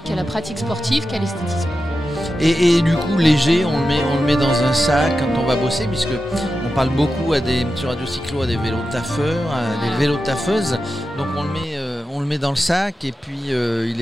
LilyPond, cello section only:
\new Staff \with { instrumentName = "Cello section" } { \clef bass \time 2/4 \key g \minor \tempo 4 = 114 ees16 d8 g16 bes8 a8 | g8 f8 ees8 d8 | g16 f8 bes16 d'8 c'8 | bes8 a8 bes8 c'8 |
\key bes \major d'4. c'8 | bes8 g8 r4 | g16 f8 bes16 c'8 g8 | f4 r4 |
bes,4 a,4 | bes,2 | g,4 fis,4 | }